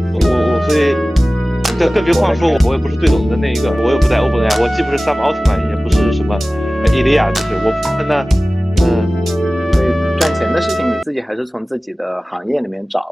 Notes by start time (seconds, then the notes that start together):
Already playing: F2 G3 A3 C4 E4 F4 G4 A4 E5
0.19 E2 F#3 G#3 B3 D#4 E4 F#4 D#5, kick, closed hi-hat
0.24 G#4 D#5
0.69 closed hi-hat
0.74 C#5
1.12 C#5
1.16 B1 B4, kick, closed hi-hat
1.64 A#4, clap, closed hi-hat
2.13 D#2, closed hi-hat
2.60 D#2, kick, closed hi-hat
3.05 D2 F#3 A3 D4 E4, kick, closed hi-hat
3.10 A4
3.55 D5, closed hi-hat
4.02 C#2, kick, closed hi-hat
4.50 F#5, clap, closed hi-hat
4.97 E5, closed hi-hat
5.45 D#2, kick, closed hi-hat
5.90 D2 F#3 A3 D4, kick, closed hi-hat
5.94 E4 F#4 D5
6.35 D5
6.41 C#5, closed hi-hat
6.87 A1, kick, closed hi-hat
7.35 E5, clap, closed hi-hat
7.83 C#2, closed hi-hat
8.30 F#2, kick, closed hi-hat
8.76 F2 G3 C4 E4 G4 E5, kick, closed hi-hat
8.80 F4 A4
9.26 D5, closed hi-hat
9.73 E2, kick, closed hi-hat
10.21 E5, clap, closed hi-hat
10.69 closed hi-hat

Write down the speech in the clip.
我我所以，这更别况说，我我也不是最懂的那一个，我也不在 OpenAI，我既不是 Sam Altman，也不是什么 Ilya，就是我那 那。所以赚钱的事情，你自己还是从自己的行业里面找。